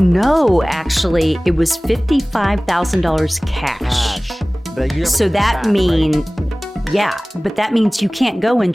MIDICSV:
0, 0, Header, 1, 5, 480
1, 0, Start_track
1, 0, Key_signature, 1, "minor"
1, 0, Tempo, 491803
1, 1424, Time_signature, 4, 2, 24, 8
1, 8443, End_track
2, 0, Start_track
2, 0, Title_t, "Synth texture"
2, 0, Program_c, 0, 99
2, 7186, Note_on_c, 0, 76, 84
2, 8443, Note_off_c, 0, 76, 0
2, 8443, End_track
3, 0, Start_track
3, 0, Title_t, "Synth arpeggio sound"
3, 0, Program_c, 1, 84
3, 224, Note_on_c, 1, 64, 78
3, 294, Note_off_c, 1, 64, 0
3, 596, Note_on_c, 1, 59, 76
3, 634, Note_off_c, 1, 59, 0
3, 944, Note_on_c, 1, 64, 85
3, 1014, Note_off_c, 1, 64, 0
3, 1316, Note_on_c, 1, 59, 80
3, 1354, Note_off_c, 1, 59, 0
3, 1664, Note_on_c, 1, 64, 80
3, 1734, Note_off_c, 1, 64, 0
3, 2036, Note_on_c, 1, 59, 78
3, 2074, Note_off_c, 1, 59, 0
3, 2384, Note_on_c, 1, 64, 85
3, 2454, Note_off_c, 1, 64, 0
3, 2756, Note_on_c, 1, 59, 80
3, 2794, Note_off_c, 1, 59, 0
3, 3103, Note_on_c, 1, 64, 78
3, 3174, Note_off_c, 1, 64, 0
3, 3475, Note_on_c, 1, 59, 77
3, 3514, Note_off_c, 1, 59, 0
3, 3824, Note_on_c, 1, 64, 83
3, 3894, Note_off_c, 1, 64, 0
3, 4196, Note_on_c, 1, 59, 78
3, 4234, Note_off_c, 1, 59, 0
3, 4544, Note_on_c, 1, 64, 76
3, 4614, Note_off_c, 1, 64, 0
3, 4916, Note_on_c, 1, 59, 79
3, 4954, Note_off_c, 1, 59, 0
3, 5265, Note_on_c, 1, 64, 84
3, 5335, Note_off_c, 1, 64, 0
3, 5637, Note_on_c, 1, 59, 78
3, 5674, Note_off_c, 1, 59, 0
3, 5985, Note_on_c, 1, 64, 78
3, 6054, Note_off_c, 1, 64, 0
3, 6357, Note_on_c, 1, 59, 76
3, 6395, Note_off_c, 1, 59, 0
3, 6464, Note_on_c, 1, 66, 103
3, 6534, Note_off_c, 1, 66, 0
3, 6704, Note_on_c, 1, 71, 84
3, 6751, Note_off_c, 1, 71, 0
3, 6836, Note_on_c, 1, 76, 76
3, 6874, Note_off_c, 1, 76, 0
3, 6944, Note_on_c, 1, 76, 80
3, 6991, Note_off_c, 1, 76, 0
3, 7183, Note_on_c, 1, 64, 79
3, 7253, Note_off_c, 1, 64, 0
3, 7555, Note_on_c, 1, 59, 74
3, 7594, Note_off_c, 1, 59, 0
3, 7903, Note_on_c, 1, 64, 74
3, 7974, Note_off_c, 1, 64, 0
3, 8275, Note_on_c, 1, 59, 71
3, 8314, Note_off_c, 1, 59, 0
3, 8443, End_track
4, 0, Start_track
4, 0, Title_t, "FM bass"
4, 0, Program_c, 2, 39
4, 0, Note_on_c, 2, 35, 109
4, 193, Note_off_c, 2, 35, 0
4, 224, Note_on_c, 2, 28, 82
4, 333, Note_off_c, 2, 28, 0
4, 464, Note_on_c, 2, 35, 86
4, 572, Note_off_c, 2, 35, 0
4, 836, Note_on_c, 2, 35, 98
4, 1029, Note_off_c, 2, 35, 0
4, 1076, Note_on_c, 2, 31, 102
4, 1165, Note_off_c, 2, 31, 0
4, 1185, Note_on_c, 2, 40, 84
4, 1386, Note_off_c, 2, 40, 0
4, 1424, Note_on_c, 2, 28, 101
4, 1532, Note_off_c, 2, 28, 0
4, 1797, Note_on_c, 2, 35, 109
4, 2114, Note_off_c, 2, 35, 0
4, 2145, Note_on_c, 2, 28, 81
4, 2253, Note_off_c, 2, 28, 0
4, 2384, Note_on_c, 2, 35, 88
4, 2493, Note_off_c, 2, 35, 0
4, 2756, Note_on_c, 2, 35, 97
4, 2949, Note_off_c, 2, 35, 0
4, 2996, Note_on_c, 2, 31, 100
4, 3085, Note_off_c, 2, 31, 0
4, 3105, Note_on_c, 2, 40, 84
4, 3306, Note_off_c, 2, 40, 0
4, 3344, Note_on_c, 2, 28, 103
4, 3452, Note_off_c, 2, 28, 0
4, 3717, Note_on_c, 2, 35, 110
4, 4034, Note_off_c, 2, 35, 0
4, 4065, Note_on_c, 2, 28, 83
4, 4173, Note_off_c, 2, 28, 0
4, 4305, Note_on_c, 2, 35, 87
4, 4413, Note_off_c, 2, 35, 0
4, 4677, Note_on_c, 2, 35, 97
4, 4869, Note_off_c, 2, 35, 0
4, 4917, Note_on_c, 2, 31, 105
4, 5005, Note_off_c, 2, 31, 0
4, 5024, Note_on_c, 2, 40, 86
4, 5226, Note_off_c, 2, 40, 0
4, 5265, Note_on_c, 2, 28, 104
4, 5373, Note_off_c, 2, 28, 0
4, 5635, Note_on_c, 2, 35, 109
4, 5953, Note_off_c, 2, 35, 0
4, 5984, Note_on_c, 2, 28, 82
4, 6092, Note_off_c, 2, 28, 0
4, 6224, Note_on_c, 2, 35, 85
4, 6332, Note_off_c, 2, 35, 0
4, 6595, Note_on_c, 2, 28, 93
4, 6703, Note_off_c, 2, 28, 0
4, 7183, Note_on_c, 2, 28, 98
4, 7292, Note_off_c, 2, 28, 0
4, 7556, Note_on_c, 2, 35, 107
4, 7873, Note_off_c, 2, 35, 0
4, 7903, Note_on_c, 2, 28, 78
4, 8012, Note_off_c, 2, 28, 0
4, 8143, Note_on_c, 2, 35, 83
4, 8252, Note_off_c, 2, 35, 0
4, 8443, End_track
5, 0, Start_track
5, 0, Title_t, "Drums"
5, 115, Note_on_c, 9, 60, 38
5, 213, Note_off_c, 9, 60, 0
5, 224, Note_on_c, 9, 46, 94
5, 224, Note_on_c, 9, 51, 85
5, 322, Note_off_c, 9, 46, 0
5, 322, Note_off_c, 9, 51, 0
5, 356, Note_on_c, 9, 46, 38
5, 356, Note_on_c, 9, 82, 31
5, 454, Note_off_c, 9, 46, 0
5, 454, Note_off_c, 9, 82, 0
5, 464, Note_on_c, 9, 36, 118
5, 561, Note_off_c, 9, 36, 0
5, 595, Note_on_c, 9, 60, 78
5, 595, Note_on_c, 9, 77, 47
5, 693, Note_off_c, 9, 60, 0
5, 693, Note_off_c, 9, 77, 0
5, 704, Note_on_c, 9, 46, 93
5, 704, Note_on_c, 9, 51, 85
5, 704, Note_on_c, 9, 64, 87
5, 704, Note_on_c, 9, 82, 30
5, 801, Note_off_c, 9, 64, 0
5, 802, Note_off_c, 9, 46, 0
5, 802, Note_off_c, 9, 51, 0
5, 802, Note_off_c, 9, 82, 0
5, 835, Note_on_c, 9, 76, 69
5, 933, Note_off_c, 9, 76, 0
5, 943, Note_on_c, 9, 26, 105
5, 944, Note_on_c, 9, 36, 121
5, 1041, Note_off_c, 9, 26, 0
5, 1042, Note_off_c, 9, 36, 0
5, 1075, Note_on_c, 9, 60, 78
5, 1173, Note_off_c, 9, 60, 0
5, 1183, Note_on_c, 9, 77, 45
5, 1184, Note_on_c, 9, 46, 95
5, 1184, Note_on_c, 9, 51, 85
5, 1184, Note_on_c, 9, 82, 48
5, 1281, Note_off_c, 9, 46, 0
5, 1281, Note_off_c, 9, 51, 0
5, 1281, Note_off_c, 9, 77, 0
5, 1281, Note_off_c, 9, 82, 0
5, 1424, Note_on_c, 9, 36, 117
5, 1522, Note_off_c, 9, 36, 0
5, 1556, Note_on_c, 9, 60, 39
5, 1653, Note_off_c, 9, 60, 0
5, 1663, Note_on_c, 9, 46, 92
5, 1663, Note_on_c, 9, 51, 90
5, 1663, Note_on_c, 9, 76, 68
5, 1761, Note_off_c, 9, 46, 0
5, 1761, Note_off_c, 9, 51, 0
5, 1761, Note_off_c, 9, 76, 0
5, 1795, Note_on_c, 9, 82, 33
5, 1796, Note_on_c, 9, 64, 91
5, 1796, Note_on_c, 9, 77, 46
5, 1893, Note_off_c, 9, 64, 0
5, 1893, Note_off_c, 9, 77, 0
5, 1893, Note_off_c, 9, 82, 0
5, 1904, Note_on_c, 9, 36, 113
5, 1904, Note_on_c, 9, 82, 43
5, 2002, Note_off_c, 9, 36, 0
5, 2002, Note_off_c, 9, 82, 0
5, 2035, Note_on_c, 9, 60, 81
5, 2133, Note_off_c, 9, 60, 0
5, 2144, Note_on_c, 9, 46, 90
5, 2144, Note_on_c, 9, 51, 87
5, 2241, Note_off_c, 9, 46, 0
5, 2241, Note_off_c, 9, 51, 0
5, 2275, Note_on_c, 9, 64, 79
5, 2276, Note_on_c, 9, 46, 37
5, 2276, Note_on_c, 9, 82, 32
5, 2373, Note_off_c, 9, 64, 0
5, 2374, Note_off_c, 9, 46, 0
5, 2374, Note_off_c, 9, 82, 0
5, 2383, Note_on_c, 9, 77, 44
5, 2384, Note_on_c, 9, 36, 117
5, 2481, Note_off_c, 9, 77, 0
5, 2482, Note_off_c, 9, 36, 0
5, 2515, Note_on_c, 9, 60, 80
5, 2515, Note_on_c, 9, 76, 70
5, 2613, Note_off_c, 9, 60, 0
5, 2613, Note_off_c, 9, 76, 0
5, 2624, Note_on_c, 9, 46, 91
5, 2624, Note_on_c, 9, 51, 88
5, 2721, Note_off_c, 9, 46, 0
5, 2721, Note_off_c, 9, 51, 0
5, 2863, Note_on_c, 9, 26, 101
5, 2864, Note_on_c, 9, 36, 119
5, 2961, Note_off_c, 9, 26, 0
5, 2962, Note_off_c, 9, 36, 0
5, 2995, Note_on_c, 9, 60, 42
5, 2995, Note_on_c, 9, 77, 44
5, 2996, Note_on_c, 9, 82, 32
5, 3093, Note_off_c, 9, 60, 0
5, 3093, Note_off_c, 9, 77, 0
5, 3093, Note_off_c, 9, 82, 0
5, 3104, Note_on_c, 9, 46, 90
5, 3104, Note_on_c, 9, 51, 90
5, 3201, Note_off_c, 9, 46, 0
5, 3201, Note_off_c, 9, 51, 0
5, 3343, Note_on_c, 9, 76, 72
5, 3344, Note_on_c, 9, 36, 116
5, 3441, Note_off_c, 9, 76, 0
5, 3442, Note_off_c, 9, 36, 0
5, 3476, Note_on_c, 9, 60, 84
5, 3573, Note_off_c, 9, 60, 0
5, 3584, Note_on_c, 9, 46, 91
5, 3584, Note_on_c, 9, 51, 92
5, 3584, Note_on_c, 9, 77, 44
5, 3681, Note_off_c, 9, 46, 0
5, 3681, Note_off_c, 9, 51, 0
5, 3681, Note_off_c, 9, 77, 0
5, 3715, Note_on_c, 9, 82, 33
5, 3813, Note_off_c, 9, 82, 0
5, 3824, Note_on_c, 9, 36, 112
5, 3824, Note_on_c, 9, 82, 45
5, 3921, Note_off_c, 9, 82, 0
5, 3922, Note_off_c, 9, 36, 0
5, 3955, Note_on_c, 9, 60, 84
5, 4052, Note_off_c, 9, 60, 0
5, 4063, Note_on_c, 9, 46, 87
5, 4063, Note_on_c, 9, 51, 89
5, 4161, Note_off_c, 9, 46, 0
5, 4161, Note_off_c, 9, 51, 0
5, 4196, Note_on_c, 9, 46, 36
5, 4196, Note_on_c, 9, 76, 73
5, 4196, Note_on_c, 9, 77, 44
5, 4196, Note_on_c, 9, 82, 33
5, 4293, Note_off_c, 9, 46, 0
5, 4293, Note_off_c, 9, 76, 0
5, 4293, Note_off_c, 9, 77, 0
5, 4293, Note_off_c, 9, 82, 0
5, 4305, Note_on_c, 9, 36, 115
5, 4402, Note_off_c, 9, 36, 0
5, 4435, Note_on_c, 9, 60, 42
5, 4533, Note_off_c, 9, 60, 0
5, 4543, Note_on_c, 9, 64, 90
5, 4544, Note_on_c, 9, 46, 89
5, 4544, Note_on_c, 9, 51, 89
5, 4544, Note_on_c, 9, 82, 33
5, 4640, Note_off_c, 9, 64, 0
5, 4642, Note_off_c, 9, 46, 0
5, 4642, Note_off_c, 9, 51, 0
5, 4642, Note_off_c, 9, 82, 0
5, 4783, Note_on_c, 9, 26, 106
5, 4783, Note_on_c, 9, 77, 43
5, 4785, Note_on_c, 9, 36, 115
5, 4881, Note_off_c, 9, 26, 0
5, 4881, Note_off_c, 9, 77, 0
5, 4882, Note_off_c, 9, 36, 0
5, 4915, Note_on_c, 9, 60, 84
5, 5012, Note_off_c, 9, 60, 0
5, 5023, Note_on_c, 9, 46, 88
5, 5023, Note_on_c, 9, 51, 89
5, 5023, Note_on_c, 9, 76, 70
5, 5023, Note_on_c, 9, 82, 52
5, 5121, Note_off_c, 9, 46, 0
5, 5121, Note_off_c, 9, 51, 0
5, 5121, Note_off_c, 9, 76, 0
5, 5121, Note_off_c, 9, 82, 0
5, 5265, Note_on_c, 9, 36, 123
5, 5362, Note_off_c, 9, 36, 0
5, 5395, Note_on_c, 9, 60, 86
5, 5395, Note_on_c, 9, 77, 45
5, 5395, Note_on_c, 9, 82, 51
5, 5493, Note_off_c, 9, 60, 0
5, 5493, Note_off_c, 9, 77, 0
5, 5493, Note_off_c, 9, 82, 0
5, 5504, Note_on_c, 9, 46, 91
5, 5504, Note_on_c, 9, 51, 88
5, 5602, Note_off_c, 9, 46, 0
5, 5602, Note_off_c, 9, 51, 0
5, 5635, Note_on_c, 9, 64, 96
5, 5636, Note_on_c, 9, 82, 34
5, 5733, Note_off_c, 9, 64, 0
5, 5734, Note_off_c, 9, 82, 0
5, 5744, Note_on_c, 9, 36, 119
5, 5744, Note_on_c, 9, 82, 46
5, 5842, Note_off_c, 9, 36, 0
5, 5842, Note_off_c, 9, 82, 0
5, 5876, Note_on_c, 9, 60, 44
5, 5876, Note_on_c, 9, 76, 70
5, 5973, Note_off_c, 9, 60, 0
5, 5973, Note_off_c, 9, 76, 0
5, 5984, Note_on_c, 9, 46, 91
5, 5984, Note_on_c, 9, 51, 88
5, 5984, Note_on_c, 9, 77, 44
5, 6081, Note_off_c, 9, 77, 0
5, 6082, Note_off_c, 9, 46, 0
5, 6082, Note_off_c, 9, 51, 0
5, 6115, Note_on_c, 9, 64, 84
5, 6116, Note_on_c, 9, 46, 36
5, 6116, Note_on_c, 9, 82, 34
5, 6213, Note_off_c, 9, 64, 0
5, 6214, Note_off_c, 9, 46, 0
5, 6214, Note_off_c, 9, 82, 0
5, 6224, Note_on_c, 9, 36, 118
5, 6322, Note_off_c, 9, 36, 0
5, 6355, Note_on_c, 9, 60, 86
5, 6453, Note_off_c, 9, 60, 0
5, 6464, Note_on_c, 9, 46, 92
5, 6464, Note_on_c, 9, 51, 89
5, 6562, Note_off_c, 9, 46, 0
5, 6562, Note_off_c, 9, 51, 0
5, 6595, Note_on_c, 9, 77, 45
5, 6692, Note_off_c, 9, 77, 0
5, 6703, Note_on_c, 9, 76, 70
5, 6704, Note_on_c, 9, 26, 111
5, 6801, Note_off_c, 9, 26, 0
5, 6801, Note_off_c, 9, 76, 0
5, 6834, Note_on_c, 9, 60, 87
5, 6836, Note_on_c, 9, 82, 35
5, 6932, Note_off_c, 9, 60, 0
5, 6934, Note_off_c, 9, 82, 0
5, 6944, Note_on_c, 9, 42, 57
5, 7010, Note_off_c, 9, 42, 0
5, 7010, Note_on_c, 9, 42, 66
5, 7076, Note_off_c, 9, 42, 0
5, 7076, Note_on_c, 9, 42, 76
5, 7129, Note_off_c, 9, 42, 0
5, 7129, Note_on_c, 9, 42, 88
5, 7227, Note_off_c, 9, 42, 0
5, 7315, Note_on_c, 9, 60, 78
5, 7413, Note_off_c, 9, 60, 0
5, 7556, Note_on_c, 9, 82, 33
5, 7653, Note_off_c, 9, 82, 0
5, 7663, Note_on_c, 9, 76, 62
5, 7663, Note_on_c, 9, 77, 43
5, 7663, Note_on_c, 9, 82, 42
5, 7760, Note_off_c, 9, 76, 0
5, 7760, Note_off_c, 9, 77, 0
5, 7761, Note_off_c, 9, 82, 0
5, 7795, Note_on_c, 9, 60, 40
5, 7893, Note_off_c, 9, 60, 0
5, 8035, Note_on_c, 9, 82, 31
5, 8133, Note_off_c, 9, 82, 0
5, 8276, Note_on_c, 9, 60, 80
5, 8276, Note_on_c, 9, 77, 43
5, 8373, Note_off_c, 9, 60, 0
5, 8373, Note_off_c, 9, 77, 0
5, 8383, Note_on_c, 9, 64, 91
5, 8384, Note_on_c, 9, 82, 31
5, 8443, Note_off_c, 9, 64, 0
5, 8443, Note_off_c, 9, 82, 0
5, 8443, End_track
0, 0, End_of_file